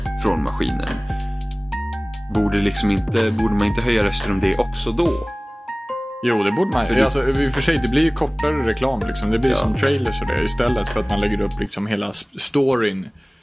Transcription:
<<
  \new Staff \with { instrumentName = "Celesta" } { \time 4/4 \key f \dorian \tempo 4 = 144 <g'' g'''>8 <aes'' aes'''>4 <g'' g'''>4 <g'' g'''>4. | <bes'' bes'''>8 <g'' g'''>4 <f'' f'''>4 <g'' g'''>4. | <aes'' aes'''>8 <bes'' bes'''>4 <aes'' aes'''>4 <aes'' aes'''>4. | <c'' c'''>8 <aes'' aes'''>4 <bes'' bes'''>8 <c'' c'''>4 <aes'' aes'''>8 <bes'' bes'''>8 |
<g'' g'''>8 <aes'' aes'''>4 <g'' g'''>4 <g'' g'''>4. | <bes'' bes'''>8 <g'' g'''>4 <f'' f'''>4 <g'' g'''>4. | <aes'' aes'''>8 <bes'' bes'''>4 <aes'' aes'''>4 <aes'' aes'''>4. | }
  \new Staff \with { instrumentName = "808-style bass" } { \clef bass \time 4/4 \key f \dorian g,,8. g,,8. g,,4 g,,4. | d,8. g,,8. g,,4. g,,16 g,8. | f,,8 f,16 f,,8. f,,8. c,16 f,,4. | r1 |
g,,8. g,,8. g,,4 g,,4. | d,8. g,,8. g,,4. g,,16 g,8. | f,,8 f,16 f,,8. f,,8. c,16 f,,4. | }
  \new DrumStaff \with { instrumentName = "Drums" } \drummode { \time 4/4 hh8 hh8 hh8 hh8 hc8. hh16 r16 hh16 hh8 | hh8 hh8 hh8 hh8 hh4 hh8 <hc hho>8 | hh8 hh8 hh8 hh8 hc8. hh16 r16 hh16 hh8 | <bd sn>4 r4 r4 r4 |
<cymc hh>8. hh16 r8 hh16 hh16 hc8 hh16 hh16 r8 hh8 | hh8. hh16 \tuplet 3/2 { r16 r16 r16 <hh ss>16 hh16 hh16 } hh8 hh8 r8 <hc hho>16 hh16 | hh8. hh16 r8 hh16 hh16 hc8 hh16 hh16 r8 hh8 | }
>>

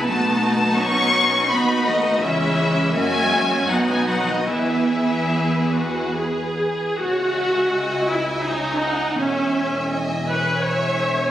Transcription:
<<
  \new Staff \with { instrumentName = "Violin section" } { \time 3/4 \key e \major \tempo 4 = 82 a''4 cis'''4 b''8 dis''8 | e''4 gis''4 fis''16 gis''16 fis''16 dis''16 | e''2 r4 | \key cis \minor cis''8 e''8 dis''4 cis''8 fis''8 |
e''4 dis''8 cis''8 e''4 | }
  \new Staff \with { instrumentName = "Violin section" } { \time 3/4 \key e \major <fis' b'>2 <fis' b'>4 | <e' e''>4 <fis' e''>4 <fis' b'>4 | <gis' b'>2~ <gis' b'>8. r16 | \key cis \minor <e'' gis''>2. |
<e'' gis''>2 <e'' gis''>4 | }
  \new Staff \with { instrumentName = "Viola section" } { \time 3/4 \key e \major << { dis'2 dis'4 | cis'4 cis'4 dis'4 | e'4. fis'8 gis'4 | \key cis \minor fis'4. e'8 dis'4 |
cis'4 r8 b'8 cis''4 | } \\ { b2 b8 a8 | gis4 ais4 b4 | b4. r4. | r2. |
r2. | } >> }
  \new Staff \with { instrumentName = "Cello section" } { \clef bass \time 3/4 \key e \major a4 cis'4 b8 dis8 | e4 gis4 fis16 gis16 fis16 dis16 | e2 r4 | \key cis \minor cis,2. |
e,2. | }
  \new Staff \with { instrumentName = "Double bass section" } { \clef bass \time 3/4 \key e \major b,,2 dis,4 | cis,4 fis,4 b,,4 | e,2~ e,8. r16 | \key cis \minor cis,2. |
e,,2. | }
>>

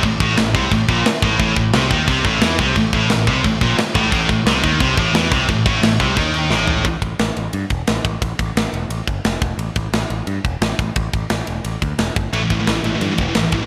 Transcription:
<<
  \new Staff \with { instrumentName = "Distorted electric guitar" } { \clef bass \time 4/4 \key a \phrygian \tempo 4 = 176 a,8 a,8 a,8 c8 a,8 bes,8 r8 a,8 | a,8 a,8 c8 dis8 c8 a,8 e8 c8 | a,8 a,8 a,8 c8 a,8 bes,8 r8 a,8 | a,8 a,8 c8 dis8 c8 a,8 e8 c8 |
a,8 a,8 a,8 c8 dis4 a,4 | r1 | r1 | r1 |
r1 | <a, e a>16 <a, e>16 <a, e>16 <a, e>16 <a, e>8 <a, e>16 <a, e>16 <a, e>16 <a, e>16 <a, e>16 <a, e>16 <a, e>8 <a, e>16 <a, e>16 | }
  \new Staff \with { instrumentName = "Picked electric bass" } { \clef bass \time 4/4 \key a \phrygian a,,8 a,,8 a,,8 c,8 a,,8 bes,,8 r8 a,,8 | a,,8 a,,8 c,8 dis,8 c,8 a,,8 e,8 c,8 | a,,8 a,,8 a,,8 c,8 a,,8 bes,,8 r8 a,,8 | a,,8 a,,8 c,8 dis,8 c,8 a,,8 e,8 c,8 |
a,,8 a,,8 a,,8 c,8 dis,4 a,,4 | a,,8 a,,8 a,,8 a,,8 g,8 e,,8 a,,8 a,,8 | a,,8 a,,8 a,,8 e,,8 a,,8 g,,8 f,,8 e,,8 | a,,8 a,,8 a,,8 a,,8 g,8 e,,8 a,,8 a,,8 |
a,,8 a,,8 a,,8 e,,8 a,,8 d,8 e,,8 g,,8 | a,,8 a,,8 a,,8 a,,8 g,8 e,,8 a,,8 a,,8 | }
  \new DrumStaff \with { instrumentName = "Drums" } \drummode { \time 4/4 <cymc bd>8 <cymc bd>8 <cymc sn>8 <cymc bd>8 <cymc bd>8 <cymc bd>8 <cymc sn>8 <cymc bd>8 | <cymc bd>8 <cymc bd>8 <cymc sn>8 <cymc bd>8 <cymc bd>8 <cymc bd>8 <cymc sn>8 <cymc bd>8 | <cymc bd>8 <cymc bd>8 <cymc sn>8 <cymc bd>8 <cymc bd>8 <cymc bd>8 <cymc sn>8 <cymc bd>8 | <cymc bd>8 <cymc bd>8 <cymc sn>8 <cymc bd>8 <cymc bd>8 <cymc bd>8 <cymc sn>8 <cymc bd>8 |
<cymc bd>8 <cymc bd>8 <cymc sn>8 <cymc bd>8 <cymc bd>8 cymc8 sn8 tomfh8 | <bd cymr>8 <bd cymr>8 <cymr sn>8 cymr8 cymr8 <bd cymr>8 <cymr sn>8 <bd cymr>8 | <bd cymr>8 <bd cymr>8 <cymr sn>8 cymr8 cymr8 <bd cymr>8 <cymr sn>8 <bd cymr>8 | cymr8 <bd cymr>8 <cymr sn>8 cymr8 cymr8 <bd cymr>8 <cymr sn>8 <bd cymr>8 |
<bd cymr>8 <bd cymr>8 <cymr sn>8 cymr8 cymr8 <bd cymr>8 <cymr sn>8 <bd cymr>8 | cymr8 <bd cymr>8 <cymr sn>8 cymr8 cymr8 <bd cymr>8 <cymr sn>8 <bd cymr>8 | }
>>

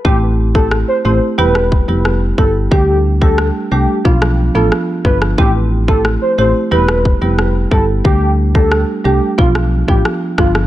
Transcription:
<<
  \new Staff \with { instrumentName = "Soft synth lead" } { \time 4/4 \key a \minor \tempo 4 = 90 g'16 r8 a'16 r16 c''16 c''16 r16 b'8. r8. a'16 r16 | g'8 r16 a'8 r16 g'8 f'16 r8 a'16 r8 b'16 r16 | g'16 r8 a'16 r16 c''16 c''16 r16 b'8. r8. a'16 r16 | g'8 r16 a'8 r16 g'8 f'16 r8 g'16 r8 f'16 r16 | }
  \new Staff \with { instrumentName = "Marimba" } { \time 4/4 \key a \minor <a c' e' g'>16 r8 <a c' e' g'>16 r8 <a c' e' g'>16 r16 <g b e' g'>8. <g b e' g'>16 r8 <g b e' g'>16 r16 | <g a d' g'>16 r8 <g a d' g'>8. <g a d' g'>8 <f b d' f'>16 r8 <f b d' f'>16 r8 <f b d' f'>16 r16 | <a c' e' g'>16 r8 <a c' e' g'>16 r8 <a c' e' g'>16 r16 <g b e' g'>8. <g b e' g'>16 r8 <g b e' g'>16 r16 | <g a d' g'>16 r8 <g a d' g'>8. <g a d' g'>8 <f b d' f'>16 r8 <f b d' f'>16 r8 <f b d' f'>16 r16 | }
  \new Staff \with { instrumentName = "FM bass" } { \clef bass \time 4/4 \key a \minor a,,4~ a,,16 r16 a,,16 r16 e,,8. f,,8. g,,8 | d,4~ d,16 r16 c,16 r16 b,,8. a,,16 r8 g,,8 | a,,4~ a,,16 r16 a,,16 r16 e,,8. f,,8. g,,8 | d,4~ d,16 r16 c,16 r16 b,,8. a,,16 r8 g,,8 | }
  \new DrumStaff \with { instrumentName = "Drums" } \drummode { \time 4/4 bd8. bd16 ss4 r16 ss16 bd8 ss8 bd8 | bd8. bd16 ss4 bd16 ss8. ss8 bd16 ss16 | bd8. bd16 ss4 r16 ss16 bd8 ss8 bd8 | bd8. bd16 ss4 bd16 ss8 bd16 ss8 <bd ss>16 ss16 | }
>>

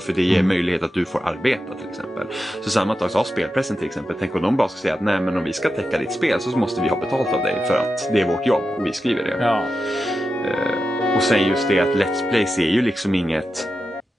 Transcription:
<<
  \new Staff \with { instrumentName = "Flute" } { \time 2/4 \key fis \minor \tempo 4 = 120 gis''4 cis'''8 d'''8 | fis''8 a''8 fis''8 a''8 | a''8 fis''8 a''8 fis''8 | e''8 fis''8 gis''8 eis''8 |
a''8 fis''8 a''8 fis''8 | \key fis \major r8 cis''8 dis''8. eis''16 | fis''8 gis''8 ais''8 fis''8 | gis''8 fis''8 gis''16 fis''16 dis''8 |
eis''4. r8 | r8 cis''8 dis''8. eis''16 | fis''8 gis''8 ais''4 | fis''8 dis''8 eis''8 gis''8 |
fis''4 r4 | r8 cis''8 dis''8. eis''16 | }
  \new Staff \with { instrumentName = "Oboe" } { \time 2/4 \key fis \minor cis''4. r8 | cis''8 a'8 cis''8 a'8 | cis''8 a'8 cis''8 a'8 | cis''8 ais'8 cis''8 b'8 |
cis''8 a'8 cis''8 a'8 | \key fis \major r8 ais'8 r8 ais'8 | r8 cis''8 r8 cis''8 | r8 cis''8 r8 b'8 |
r8 gis'8 cis''8 dis''8 | ais'2 | fis'4 fis'4 | fis'4 b'4 |
ais'4. r8 | r4 ais'4 | }
  \new Staff \with { instrumentName = "Clarinet" } { \time 2/4 \key fis \minor eis'4. r8 | r8 cis'8 d'8. e'16 | fis'8 gis'8 a'8 b'8 | cis''4. eis'8 |
fis'4 r4 | \key fis \major cis''4 ais'4 | fis'4 fis'4 | dis''2 |
cis''4. r8 | ais'4 gis'4 | fis'4 eis'4 | fis'4 gis'4 |
ais'4 ais'8 cis''8 | ais'16 cis''16 ais'16 cis''16 ais'16 cis''16 ais'16 cis''16 | }
  \new Staff \with { instrumentName = "French horn" } { \time 2/4 \key fis \minor cis'4. r8 | a8 cis'8 a8 cis'8 | a8 cis'8 a8 cis'8 | ais8 cis'8 cis'8 b8 |
fis8 a8 fis8 a8 | \key fis \major r8 cis'8 r8 cis'8 | r8 cis'8 r8 cis'8 | r8 e'8 r8 dis'8 |
r8 cis'8 r8 cis'8 | cis'2 | cis'4 cis'4 | cis'4 cis'4 |
cis'4. r8 | ais16 cis'16 ais16 cis'16 ais16 cis'16 ais16 cis'16 | }
  \new Staff \with { instrumentName = "Bassoon" } { \clef bass \time 2/4 \key fis \minor cis4. r8 | fis,4 fis,4 | a,4 a,4 | ais,4 cis4 |
fis,4 fis,4 | \key fis \major fis,4 cis,4 | ais,4 ais,4 | ais,4 b,4 |
cis4 gis,4 | fis,4 gis,4 | ais,2 | ais,4 cis4 |
fis,4. r8 | fis,2 | }
>>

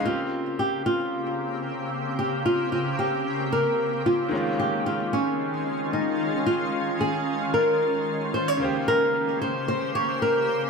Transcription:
<<
  \new Staff \with { instrumentName = "Nylon-string guitar" } { \time 4/4 \key bes \dorian \tempo 4 = 112 f'4 g'8 f'2 r8 | g'8 f'8 f'8 g'4 bes'4 f'8~ | f'8 g'8 f'8 des'4. ees'4 | f'4 aes'4 bes'4. c''16 des''16~ |
des''8 bes'4 c''8 c''8 des''8 bes'8. r16 | }
  \new Staff \with { instrumentName = "Ambient pad" } { \time 4/4 \key bes \dorian <des bes c' g'>1~ | <des bes c' g'>1 | <ees aes des' f'>1~ | <ees aes des' f'>1 |
<des bes g' c''>1 | }
  \new Staff \with { instrumentName = "Grand piano" } { \time 4/4 \key bes \dorian <des bes c' g'>1~ | <des bes c' g'>1 | <ees aes des' f'>1~ | <ees aes des' f'>1 |
<des bes g' c''>1 | }
>>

